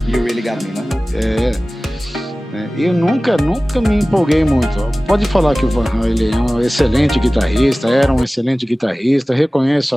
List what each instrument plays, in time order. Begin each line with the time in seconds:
Already playing: sub bass F1, analog synth pad D#3 G#3 C4 F4
0.13 synth stab G#3 D#4 F4, maracas
0.29 finger snap, snare, closed hi-hat, maracas
0.45 maracas
0.60 closed hi-hat, maracas
0.75 maracas
0.91 sub bass A#1, analog synth pad C#3 A#3, synth stab A#3 C#4 G#4, kick, closed hi-hat, maracas
1.07 closed hi-hat, maracas
1.22 closed hi-hat
1.37 sub bass A#1, synth stab A#3 C#4 G#4, kick, maracas
1.53 closed hi-hat, maracas
1.69 maracas
1.84 sub bass G#1, synth stab A#3 C#4 G#4, finger snap, kick, snare, closed hi-hat
2.00 maracas
2.15 analog synth pad A#2 D#3 G3 G4, synth stab A#3 D#4 G4
3.08 synth stab A#3 D#4 G4
3.38 sub bass G#1, analog synth pad C3 G#3 A#3 D#4, synth stab A#3 C4 G#4, steel pan D#5, kick, closed hi-hat, maracas
3.55 maracas
3.69 closed hi-hat, maracas
3.85 sub bass C2, synth stab A#3 C4 G#4, steel pan F5, kick, maracas
4.01 closed hi-hat, maracas
4.16 maracas
4.31 sub bass D#2, synth stab A#3 C4 G#4, steel pan D#5, finger snap, kick, snare, closed hi-hat
4.47 steel pan D#5, maracas
4.62 sub bass F1, analog synth pad D#3 G#3 C4 F4, synth stab D#4 F4 G#4, steel pan F5, closed hi-hat, maracas
4.78 maracas
4.93 closed hi-hat, maracas
5.08 sub bass G1, synth stab D#4 F4 G#4, steel pan D#5, maracas
5.25 finger snap, snare, closed hi-hat, maracas
5.40 maracas
5.55 sub bass G#1, steel pan C5, closed hi-hat, maracas
5.71 maracas
5.86 sub bass A#1, analog synth pad C#3 A#3, synth stab C#4 G#4 A#4, steel pan C#5, kick, closed hi-hat, maracas
6.02 maracas
6.17 closed hi-hat, maracas
6.32 sub bass A#1, synth stab C#4 G#4 A#4, steel pan D#5, kick, maracas
6.48 closed hi-hat, maracas
6.63 maracas
6.78 sub bass F2, synth stab C#4 G#4 A#4, steel pan C#5, kick, closed hi-hat
6.94 steel pan C#5, maracas
7.09 sub bass A#1, analog synth pad D#3 G3 G4, synth stab D#4 G4 A#4, steel pan F5, closed hi-hat, maracas
7.26 maracas
7.41 closed hi-hat, maracas
7.56 steel pan D#5, maracas
7.72 finger snap, snare, closed hi-hat, maracas
7.87 steel pan C5, maracas
8.02 sub bass D#2, synth stab D#4 G4 A#4, kick, closed hi-hat, maracas
8.18 steel pan A#4, maracas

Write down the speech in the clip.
You Really Got Me, né? É. é. Eu nunca, nunca me empolguei muito. Pode falar que o Van Halen é um excelente guitarrista, era um excelente guitarrista, reconheço